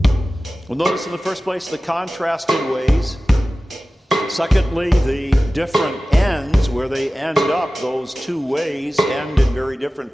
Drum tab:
HH |xxxxxxxx|xxxxxxxx|xxxxxxxx|
SD |--r---r-|--r---r-|--r---r-|
BD |o------o|o--ooo-o|o------o|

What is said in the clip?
Well, notice in the first place the contrasted ways. Secondly, the different ends, where they end up, those two ways end in very different